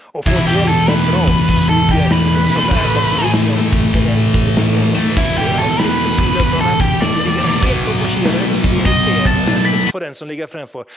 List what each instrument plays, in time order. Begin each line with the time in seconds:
0.26 distorted electric guitar E2 B2 E3, lead electric guitar E4, kick, open hi-hat
0.47 lead electric guitar G4
0.67 lead electric guitar A4
0.87 lead electric guitar B4, snare, open hi-hat
1.28 kick
1.48 kick, open hi-hat
1.69 lead electric guitar A4
1.89 lead electric guitar G4, kick
2.10 lead electric guitar B4, snare, open hi-hat
2.51 distorted electric guitar E2 B2 E3
2.71 distorted electric guitar A2 E3 A3, kick, open hi-hat
3.33 snare, open hi-hat
3.73 kick
3.94 kick, open hi-hat
4.34 kick
4.56 snare, open hi-hat
4.95 distorted electric guitar A2 E3 A3
5.16 distorted electric guitar E2 B2 E3, lead electric guitar E4, kick, open hi-hat
5.38 lead electric guitar G4
5.58 lead electric guitar A4
5.79 lead electric guitar B4, snare, open hi-hat
6.18 kick
6.40 kick, open hi-hat
6.61 lead electric guitar A4
6.80 lead electric guitar G4, kick
7.01 lead electric guitar D5, snare, open hi-hat
7.41 distorted electric guitar E2 B2 E3
7.63 distorted electric guitar B2 F#3 B3, kick, open hi-hat
8.24 snare, open hi-hat
8.64 kick
8.77 snare
8.85 lead electric guitar D#5, kick, open hi-hat
9.25 lead electric guitar A5, kick
9.46 snare, open hi-hat
9.65 lead electric guitar B5
9.86 distorted electric guitar F#3 B3